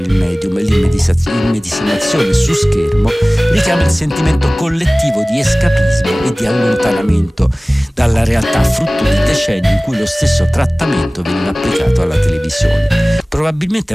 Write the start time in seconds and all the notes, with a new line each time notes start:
Already playing: B4
0.09 G#1 A#4
0.68 E1 G#4
0.84 D#1
0.98 E1
1.27 D4 F#4 G#4 C#5
1.43 muted fingered electric bass stroke
1.72 D4 F#4 G#4 D5
1.87 D5
2.02 D4 F#4 G#4 C#5
2.18 A#4
2.32 B1
2.47 G#4
2.62 G1
2.77 muted fingered electric bass stroke
2.92 G#1
3.07 A#4
3.22 G#1
3.37 A1 B4
3.56 C#5
3.66 G3 C#4 F#4 B4
3.81 E2
4.11 G3 C#4 F#4 B4
4.26 C#2
4.41 G3 C#4 F#4 B4
4.70 muted fingered electric bass stroke
4.86 C#2 E5
5.44 A1 C#5
5.60 G#1
5.75 A1
6.05 G3 C#4 F#4 A4 B4
6.20 muted fingered electric bass stroke
6.35 B4
6.49 G3 C#4 F#4 C#5
6.80 G3 C#4 F#4 B4
7.09 E2
7.39 B1
7.54 muted fingered electric bass stroke
7.69 C#2
7.98 D#1
8.13 E1
8.43 D4 F#4 G#4 C#5 E5
8.58 B1
8.87 D4 F#4 G#4 C#5
9.04 G#1 D5
9.17 D4 F#4 G#4 C#5
9.48 muted fingered electric bass stroke
9.63 G#1 E5
9.92 D5
10.23 E1
10.38 D#1
10.53 E1
10.81 D4 F#4 G#4 C#5
10.97 muted fingered electric bass stroke
11.26 D4 F#4 G#4 D5
11.55 D4 F#4 G#4 C#5
11.72 A#4
11.86 B1
12.12 G1 B4
12.50 D5
12.61 G#1
12.90 A1 C#5